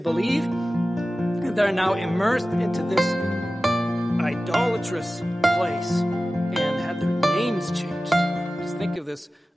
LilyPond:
<<
  \new Staff \with { instrumentName = "Five-string banjo" } { \time 4/4 \key bes \major \tempo 4 = 134 r1 | r2 r8 c''4. | d''4. r8 f''4. r8 | f''2 r8 c''4. |
d''4. r8 f''4. r8 | }
  \new Staff \with { instrumentName = "Steel-string acoustic guitar" } { \clef bass \time 4/4 \key bes \major << { bes'4 f'4 d'4 f'8 g'8 | a'4 f'4 c'2 | r8 f'4 d'4 d'8 f'4 | r8 f'4 c'4 c'8 f'4 |
r8 f'4 d'4 d'8 f'4 | } \\ { bes,8 f4 f4 f4. | a,8 f4 f4 f8 g,8 a,8 | bes,4 f4 f4. f8 | a,4 f4 f4. f8 |
d4 f4 f4. f8 | } >> }
>>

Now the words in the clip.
believe. And they're now immersed into this idolatrous place and had their names changed. Just think of this,